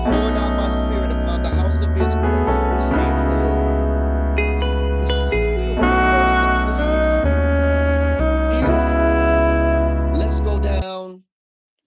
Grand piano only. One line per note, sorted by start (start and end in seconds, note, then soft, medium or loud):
0.05 2.88 B2 medium
0.05 1.95 A3 medium
0.10 1.96 C#4 medium
0.10 1.97 D#4 medium
2.00 2.22 A3 soft
2.00 2.22 F#4 medium
2.23 2.46 B3 soft
2.23 2.46 G#4 medium
2.47 2.70 C#4 medium
2.47 2.69 A4 medium
2.71 3.16 A3 soft
2.71 2.97 F#4 soft
2.91 5.74 C#3 medium
2.91 5.75 B3 medium
2.91 5.76 D#4 medium
2.96 5.77 E4 medium
2.96 5.78 F#4 medium
5.77 8.60 B2 medium
5.77 8.61 A3 medium
5.81 8.62 C#4 soft
5.81 8.64 D#4 medium
8.62 10.82 C#3 medium
8.62 10.82 B3 soft
8.62 10.82 D#5 soft
8.68 10.82 E4 medium
8.68 10.82 F#4 medium